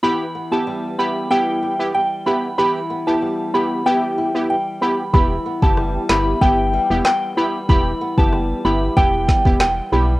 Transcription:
<<
  \new Staff \with { instrumentName = "Synth bell" } { \time 4/4 \key e \minor \tempo 4 = 94 b''16 r8 a''8 r16 b''8 g''8. r16 g''16 r16 b''16 r16 | b''16 r8 a''8 r16 b''8 g''8. r16 g''16 r16 b''16 r16 | b''16 r8 a''8 r16 b''8 g''8. r16 g''16 r16 b''16 r16 | b''16 r8 a''8 r16 b''8 g''8. r16 g''16 r16 b''16 r16 | }
  \new Staff \with { instrumentName = "Synth stab" } { \time 4/4 \key e \minor <b e' g'>16 r8 <b e' g'>8. <b e' g'>8 <b e' g'>8. <b e' g'>16 r8 <b e' g'>16 r16 | <b e' g'>16 r8 <b e' g'>8. <b e' g'>8 <b e' g'>8. <b e' g'>16 r8 <b e' g'>16 r16 | <b e' g'>16 r8 <b e' g'>8. <b e' g'>8 <b e' g'>8. <b e' g'>16 r8 <b e' g'>16 r16 | <b e' g'>16 r8 <b e' g'>8. <b e' g'>8 <b e' g'>8. <b e' g'>16 r8 <b e' g'>16 r16 | }
  \new Staff \with { instrumentName = "Nylon-string guitar" } { \time 4/4 \key e \minor e8 b8 g8 b8 g8 e'8 g8 b8 | e8 b8 g8 b8 g8 e'8 g8 b8 | e8 b8 g8 e'8 b8 g8 b8 g8 | e8 b8 g8 e'8 b8 g8 b8 g8 | }
  \new Staff \with { instrumentName = "FM bass" } { \clef bass \time 4/4 \key e \minor r1 | r1 | e,,8 r16 fis,,8. g,,8 g,,8. e,,16 r4 | e,,8 r16 fis,,8. g,,8 e,,8. e,,8. b,,8 | }
  \new DrumStaff \with { instrumentName = "Drums" } \drummode { \time 4/4 r4 r4 r4 r4 | r4 r4 r4 r4 | bd8. bd16 ss8 <hc sn>8 bd4 <hc ss sn>4 | bd8. bd16 ss4 bd8 <bd sn>16 bd16 <hc ss sn>4 | }
>>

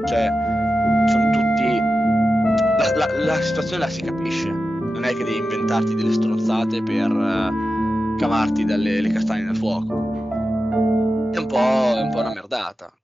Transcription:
<<
  \new Staff \with { instrumentName = "Clarinet" } { \time 3/4 \key d \minor \tempo 4 = 73 f''2. | e''8 c''4 r8 e'4 | g'4. f'8 e'4 | e'4 d'4 r4 |
r2. | }
  \new Staff \with { instrumentName = "Grand piano" } { \time 3/4 \key d \minor r2. | r2. | r2. | r2. |
<f' a' d''>8 e''8 <a' d'' f''>4 g''8 f''16 e''16 | }
  \new Staff \with { instrumentName = "Grand piano" } { \clef bass \time 3/4 \key d \minor d,8 a,8 <d a f'>8 d8 <d a f'>8 a,8 | c,8 g,8 <e c' e'>8 e8 <e c' e'>8 g,8 | bes,8 <aes d'>8 a,8 <a d'>8 a,8 <a cis'>8 | d,8 a,8 <f a d'>8 f8 <f a d'>8 a,8 |
d,8 a,8 a8 d'8 a8 d8 | }
>>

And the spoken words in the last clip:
Cioè, sono tutti. La, la, la, situazione la si capisce. Non è che devi inventarti delle stronzate per uh, cavarti dalle le castagne nel fuoco. È un, po', un po' una merdata.